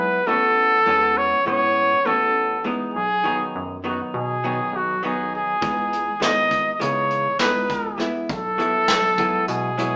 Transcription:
0.00 0.19 F#3 medium
0.00 0.19 G#3 medium
0.00 0.19 B3 medium
0.00 0.19 E4 medium
0.00 0.29 B4 medium
0.27 0.74 A1 medium
0.27 0.78 E3 medium
0.27 0.78 A3 medium
0.27 0.78 B3 medium
0.27 0.79 C#4 medium
0.27 1.19 A4 medium
0.86 1.33 E2 loud
0.86 1.37 E3 medium
0.86 1.37 G#3 medium
0.86 1.38 B3 medium
0.86 1.38 C#4 medium
1.17 1.47 C#5 medium
1.46 1.93 A2 medium
1.46 1.97 E3 medium
1.46 1.97 G#3 medium
1.46 1.97 B3 medium
1.46 1.98 C#4 medium
1.46 2.07 C#5 medium
2.05 2.76 A1 medium
2.05 2.56 E3 medium
2.05 2.56 A3 medium
2.05 2.57 B3 medium
2.05 2.57 C#4 medium
2.05 2.68 A4 medium
2.64 2.95 E3 medium
2.64 2.95 G#3 medium
2.64 2.95 B3 medium
2.64 2.96 D#4 medium
2.94 3.42 B1 medium
2.94 3.50 G#4 medium
3.24 3.75 D#3 medium
3.24 3.75 F#3 medium
3.24 3.75 B3 medium
3.24 3.76 D#4 medium
3.55 4.02 F#2 medium
3.84 4.35 D#3 medium
3.84 4.35 F#3 soft
3.84 4.35 B3 medium
3.84 4.35 D#4 medium
3.88 4.01 F#4 medium
4.14 4.60 B2 medium
4.14 4.78 G#4 medium
4.44 4.94 D#3 medium
4.44 4.95 F#3 medium
4.44 4.95 B3 medium
4.44 4.95 D#4 medium
4.73 5.42 B1 medium
4.73 5.04 F#4 medium
5.03 5.53 D#3 medium
5.03 5.54 F#3 medium
5.03 5.54 B3 medium
5.03 5.54 D#4 medium
5.03 5.32 G#4 medium
5.36 6.19 G#4 medium
5.61 6.09 C#2 medium
5.61 6.12 E3 medium
5.61 6.13 G#3 medium
5.61 6.13 B3 medium
5.61 6.13 D#4 medium
5.61 kick medium
5.61 closed hi-hat medium
5.93 closed hi-hat medium
6.20 6.68 G#1 loud
6.20 6.71 E3 medium
6.20 6.72 G#3 medium
6.20 6.72 B3 medium
6.20 6.72 D#4 medium
6.20 6.73 D#5 medium
6.20 snare medium
6.20 closed hi-hat medium
6.51 kick medium
6.51 closed hi-hat medium
6.73 6.83 D#5 medium
6.80 7.28 C#3 medium
6.80 7.31 E3 medium
6.80 7.31 G#3 medium
6.80 7.31 B3 soft
6.80 7.32 D#4 medium
6.80 7.40 C#5 medium
6.80 closed hi-hat medium
7.10 closed hi-hat medium
7.39 8.10 C#2 medium
7.39 7.90 E3 medium
7.39 7.91 G#3 medium
7.39 7.91 B3 medium
7.39 7.91 D#4 medium
7.39 7.98 B4 medium
7.39 snare medium
7.39 closed hi-hat medium
7.70 kick medium
7.70 closed hi-hat medium
7.98 8.29 E3 medium
7.98 8.29 G#3 medium
7.98 8.29 B3 medium
7.98 8.30 E4 medium
7.98 snare soft
7.98 closed hi-hat medium
8.29 8.76 B1 medium
8.29 9.45 A4 medium
8.29 kick medium
8.29 closed hi-hat medium
8.58 9.09 E3 medium
8.58 9.09 F#3 medium
8.58 9.09 B3 medium
8.58 9.10 E4 medium
8.58 closed hi-hat soft
8.88 9.36 B1 medium
8.88 snare medium
8.88 closed hi-hat medium
9.18 9.69 F#3 medium
9.18 9.69 G#3 medium
9.18 9.69 B3 medium
9.18 9.69 E4 medium
9.18 kick medium
9.18 closed hi-hat medium
9.48 9.95 B2 loud
9.48 9.95 G#4 medium
9.48 closed hi-hat medium
9.78 9.95 F#3 medium
9.78 9.95 G#3 medium
9.78 9.95 B3 medium
9.78 9.95 E4 medium
9.78 closed hi-hat medium

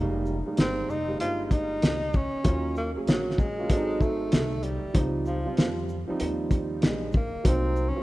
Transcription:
0.00 0.44 F1 loud
0.00 0.35 G3 medium
0.00 0.35 G#3 medium
0.00 0.36 A#3 medium
0.00 0.36 D#4 medium
0.26 shaker soft
0.45 0.94 G3 medium
0.45 0.94 G#3 medium
0.45 0.95 A#3 medium
0.45 0.95 D#4 medium
0.45 muted upright bass stroke soft
0.57 0.87 G1 medium
0.57 0.91 C4 loud
0.57 snare loud
0.57 closed hi-hat medium
0.89 1.19 F1 medium
0.89 1.20 D#4 loud
0.89 shaker soft
1.08 2.08 G3 medium
1.08 2.08 G#3 medium
1.08 2.09 A#3 medium
1.08 2.09 D#4 medium
1.20 1.80 G1 medium
1.20 1.45 F4 loud
1.20 closed hi-hat medium
1.45 1.53 F4 medium
1.51 2.17 D#4 loud
1.51 kick medium
1.51 closed hi-hat medium
1.51 shaker soft
1.82 2.31 C#2 medium
1.82 snare loud
1.82 closed hi-hat medium
2.13 2.77 C#4 loud
2.13 kick loud
2.13 shaker soft
2.43 2.94 D#2 loud
2.43 2.85 F#3 medium
2.43 2.85 A#3 medium
2.43 2.86 C#4 medium
2.43 2.86 F4 medium
2.43 kick loud
2.43 closed hi-hat medium
2.76 2.91 A#3 medium
2.76 shaker medium
2.95 3.44 F#3 medium
2.95 3.44 A#3 medium
2.95 3.44 C#4 medium
2.95 3.45 G#4 medium
2.95 muted upright bass stroke soft
3.07 3.70 A#1 medium
3.07 3.41 F#3 medium
3.07 snare loud
3.07 closed hi-hat medium
3.31 snare soft
3.38 4.03 G#3 loud
3.38 kick medium
3.38 shaker soft
3.58 3.67 F#3 medium
3.58 3.70 A#3 medium
3.58 3.70 C#4 medium
3.58 3.70 F4 medium
3.69 4.29 G#1 loud
3.69 4.75 F#3 medium
3.69 4.75 C4 medium
3.69 3.79 D4 medium
3.69 4.75 A4 medium
3.69 kick loud
3.69 closed hi-hat medium
3.77 4.79 D#4 medium
4.01 4.65 A3 medium
4.01 kick medium
4.01 shaker soft
4.32 4.82 C2 loud
4.32 snare loud
4.32 closed hi-hat medium
4.63 5.00 G3 medium
4.63 closed hi-hat soft
4.63 shaker soft
4.84 muted upright bass stroke soft
4.93 5.44 C#2 loud
4.93 5.35 F3 medium
4.93 5.35 G3 medium
4.93 5.36 C4 medium
4.93 5.36 D#4 medium
4.93 kick loud
4.93 closed hi-hat medium
5.26 5.85 F3 medium
5.26 shaker medium
5.45 5.94 F3 medium
5.45 5.94 G3 medium
5.45 5.94 C4 medium
5.45 5.95 F4 medium
5.45 muted upright bass stroke soft
5.57 6.07 F2 loud
5.57 snare loud
5.57 closed hi-hat medium
5.89 shaker medium
6.08 7.08 F3 medium
6.08 7.09 G3 medium
6.08 7.09 C4 medium
6.08 7.09 D#4 medium
6.08 muted upright bass stroke soft
6.20 6.80 D#2 loud
6.20 closed hi-hat medium
6.51 kick medium
6.51 closed hi-hat medium
6.51 shaker medium
6.82 7.32 A#1 medium
6.82 7.13 G#3 medium
6.82 snare loud
6.82 closed hi-hat medium
7.12 kick loud
7.12 shaker soft
7.16 7.48 A#3 medium
7.35 muted upright bass stroke soft
7.44 7.94 C2 loud
7.44 7.85 F#3 medium
7.44 7.85 A#3 medium
7.44 7.86 C4 medium
7.44 7.90 C4 loud
7.44 7.86 D#4 medium
7.44 kick loud
7.44 closed hi-hat loud
7.76 shaker medium
7.89 8.02 C#4 medium
7.95 8.02 F#3 medium
7.95 8.02 A#3 medium
7.95 8.02 C4 medium
7.95 8.02 F4 medium

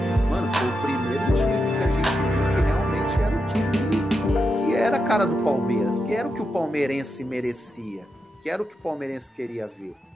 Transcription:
0.00 1.26 G2 medium
0.00 1.26 F3 medium
0.00 1.24 G3 medium
0.00 4.25 A#3 medium
0.00 1.25 D4 medium
0.00 1.25 A4 medium
0.00 1.26 A#4 medium
0.00 1.27 F5 medium
0.00 4.25 A5 medium
0.16 kick medium
0.54 clap loud
0.54 closed hi-hat medium
1.27 4.26 C2 medium
1.27 4.26 G2 medium
1.27 4.24 C3 medium
1.27 4.26 E3 medium
1.27 4.22 G3 medium
1.27 4.26 D4 medium
1.27 4.25 D4 medium
1.27 4.26 A4 medium
1.27 kick loud
1.32 4.26 A#4 medium
1.32 1.37 D5 medium
1.39 4.30 E5 medium
1.85 kick medium
2.05 clap loud
2.60 kick medium
3.16 kick medium
3.55 snare medium
3.74 snare medium
3.93 snare medium
4.11 snare medium
4.24 8.09 G3 medium
4.24 8.12 D4 medium
4.29 8.05 G3 medium
4.29 8.05 A#3 medium
4.29 8.05 F4 medium
4.29 8.15 A4 medium
4.29 8.05 A5 medium
4.29 kick medium
4.29 crash medium
4.33 8.18 A#4 medium
4.33 8.21 F5 medium

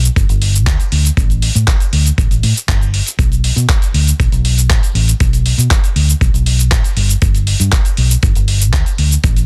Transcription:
0.04 closed hi-hat soft
0.04 shaker medium
0.16 0.25 G1 loud
0.16 kick loud
0.16 closed hi-hat medium
0.16 shaker medium
0.29 0.67 G1 medium
0.29 closed hi-hat soft
0.29 shaker soft
0.42 open hi-hat loud
0.55 closed hi-hat soft
0.55 shaker medium
0.67 0.75 D2 loud
0.67 kick loud
0.67 clap loud
0.67 closed hi-hat medium
0.67 shaker medium
0.80 closed hi-hat soft
0.80 shaker soft
0.92 1.09 D2 medium
0.92 open hi-hat loud
1.05 closed hi-hat soft
1.05 shaker medium
1.17 1.48 A1 loud
1.17 kick loud
1.17 closed hi-hat medium
1.17 shaker medium
1.30 closed hi-hat soft
1.30 shaker soft
1.42 open hi-hat loud
1.55 1.64 A2 loud
1.55 closed hi-hat soft
1.55 shaker medium
1.68 kick loud
1.68 clap loud
1.68 closed hi-hat medium
1.68 shaker medium
1.80 closed hi-hat soft
1.80 shaker soft
1.93 2.10 D2 medium
1.93 open hi-hat loud
2.06 closed hi-hat soft
2.06 shaker medium
2.18 2.27 A1 loud
2.18 kick loud
2.18 closed hi-hat medium
2.18 shaker medium
2.31 2.42 A1 medium
2.31 closed hi-hat soft
2.31 shaker soft
2.43 2.52 A2 medium
2.43 open hi-hat loud
2.56 closed hi-hat soft
2.56 shaker medium
2.68 3.00 G1 loud
2.68 kick loud
2.68 clap loud
2.68 closed hi-hat medium
2.68 shaker medium
2.81 closed hi-hat soft
2.81 shaker soft
2.94 open hi-hat medium
3.07 closed hi-hat soft
3.07 shaker medium
3.19 3.50 B1 loud
3.19 kick loud
3.19 closed hi-hat medium
3.19 shaker medium
3.32 closed hi-hat soft
3.32 shaker soft
3.44 open hi-hat loud
3.56 3.65 B2 loud
3.56 closed hi-hat soft
3.56 shaker medium
3.69 kick loud
3.69 clap loud
3.69 closed hi-hat medium
3.69 shaker medium
3.82 closed hi-hat soft
3.82 shaker soft
3.94 4.11 D2 medium
3.94 open hi-hat medium
4.07 closed hi-hat soft
4.07 shaker medium
4.20 4.28 B1 loud
4.20 kick loud
4.20 closed hi-hat medium
4.20 shaker medium
4.32 4.70 B1 medium
4.32 closed hi-hat soft
4.32 shaker soft
4.45 open hi-hat loud
4.58 closed hi-hat soft
4.58 shaker medium
4.70 4.79 A1 loud
4.70 kick loud
4.70 clap loud
4.70 closed hi-hat medium
4.70 shaker medium
4.83 closed hi-hat soft
4.83 shaker soft
4.95 5.12 A1 medium
4.95 open hi-hat medium
5.08 closed hi-hat soft
5.08 shaker medium
5.20 5.52 B1 loud
5.20 kick loud
5.20 closed hi-hat medium
5.20 shaker medium
5.33 closed hi-hat soft
5.33 shaker soft
5.46 open hi-hat loud
5.58 5.67 B2 loud
5.58 closed hi-hat soft
5.58 shaker medium
5.71 kick loud
5.71 clap loud
5.71 closed hi-hat medium
5.71 shaker medium
5.84 closed hi-hat soft
5.84 shaker soft
5.96 6.13 D2 medium
5.96 open hi-hat medium
6.09 closed hi-hat soft
6.09 shaker medium
6.21 6.30 B1 loud
6.21 kick loud
6.21 closed hi-hat medium
6.21 shaker medium
6.34 6.72 B1 medium
6.34 closed hi-hat soft
6.34 shaker soft
6.46 open hi-hat loud
6.59 closed hi-hat soft
6.59 shaker medium
6.72 6.80 A1 loud
6.72 kick loud
6.72 clap loud
6.72 closed hi-hat medium
6.72 shaker medium
6.84 closed hi-hat soft
6.84 shaker soft
6.97 7.14 G1 medium
6.97 open hi-hat medium
7.09 closed hi-hat soft
7.09 shaker medium
7.22 7.53 G1 loud
7.22 kick loud
7.22 closed hi-hat medium
7.22 shaker medium
7.35 closed hi-hat soft
7.35 shaker soft
7.47 open hi-hat loud
7.60 7.68 G2 loud
7.60 closed hi-hat soft
7.60 shaker medium
7.72 kick loud
7.72 clap loud
7.72 closed hi-hat medium
7.72 shaker medium
7.85 closed hi-hat soft
7.85 shaker soft
7.97 8.15 B1 medium
7.97 open hi-hat medium
8.10 closed hi-hat soft
8.10 shaker medium
8.23 8.32 G1 loud
8.23 kick loud
8.23 closed hi-hat medium
8.23 shaker medium
8.35 8.73 G1 medium
8.35 closed hi-hat soft
8.35 shaker soft
8.48 open hi-hat loud
8.61 closed hi-hat soft
8.61 shaker medium
8.73 8.82 D2 loud
8.73 kick loud
8.73 clap loud
8.73 closed hi-hat medium
8.73 shaker medium
8.86 closed hi-hat soft
8.86 shaker soft
8.98 9.16 D2 medium
8.98 open hi-hat medium
9.11 closed hi-hat soft
9.11 shaker medium
9.24 9.46 A1 loud
9.24 kick loud
9.24 closed hi-hat loud
9.24 shaker medium
9.36 closed hi-hat soft
9.36 shaker soft

